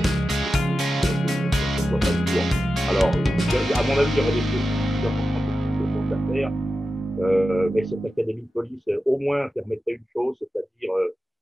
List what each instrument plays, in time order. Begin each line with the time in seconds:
0.04 fingered electric bass C#2, overdriven electric guitar C#3 F3, clean electric guitar G#3, kick, snare, closed hi-hat
0.29 fingered electric bass C#2, overdriven electric guitar C#3 F3 G#3, clean electric guitar G#3, closed hi-hat
0.54 fingered electric bass C#3, overdriven electric guitar C#3 F3, clean electric guitar F4, kick, closed hi-hat
0.79 overdriven electric guitar C#3 F3 G#3, clean electric guitar C#4, closed hi-hat
1.03 fingered electric bass C#3, overdriven electric guitar C#3 F3, clean electric guitar G#3, kick, snare, closed hi-hat
1.28 overdriven electric guitar C#3 F3, clean electric guitar C#4, snare, closed hi-hat
1.52 fingered electric bass C#2, overdriven electric guitar C#3 F3 G#3, clean electric guitar G#3, kick, closed hi-hat
1.77 overdriven electric guitar C#3 F3, closed hi-hat
2.01 fingered electric bass F2, overdriven electric guitar C#3 F3, clean electric guitar G#3, kick, snare, closed hi-hat
2.26 overdriven electric guitar C#3 F3 G#3, clean electric guitar G#3, closed hi-hat
2.51 fingered electric bass C2, overdriven electric guitar C#3 F3, clean electric guitar F4, kick, closed hi-hat
2.76 overdriven electric guitar C#3 F3 G#3, clean electric guitar C#4, closed hi-hat
3.01 fingered electric bass C#3, overdriven electric guitar C#3 F3, clean electric guitar G#3, kick
3.13 fingered electric bass C#3, kick
3.26 fingered electric bass A1, overdriven electric guitar C#3 F3, clean electric guitar C#4, kick
3.38 snare
3.48 fingered electric bass G#1, overdriven electric guitar G#2 D#3 G#3, clean electric guitar D#3 A#3, kick, ride
3.53 clean electric guitar C4, overdriven electric guitar C4 D#4
3.74 fingered electric bass G#1, overdriven electric guitar G#2 D#3 G#3 C4, clean electric guitar D#3 A#3 C4, kick, ride
3.78 overdriven electric guitar D#4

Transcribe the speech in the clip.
et puis, dont, on, ne voit pas le jour. Alors, à mon avis, il y aurait des choses plus, importantes et plus urgentes à faire, euh, mais cette académie de police, au moins, permettrait une chose, c'est-à-dire euh,